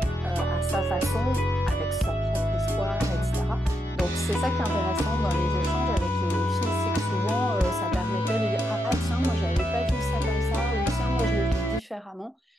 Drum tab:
CC |------------|x-----------|------------|
RD |------------|-xxxxxxxxxxx|xxxxxxxxxxxx|
HH |xxxxxxxxxxxx|------------|------------|
SD |---o-----o-o|---o-----o-o|---o-----o-o|
BD |o----oo----o|o-----o----o|o----oo----o|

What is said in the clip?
à sa façon avec sa propre histoire, etc. Donc c'est ça qui est intéressant dans les échanges avec les filles, c'est que souvent euh, ça permettait de dire ah tiens moi j'avais pas vu ça comme ça ou tiens moi je le vis différemment.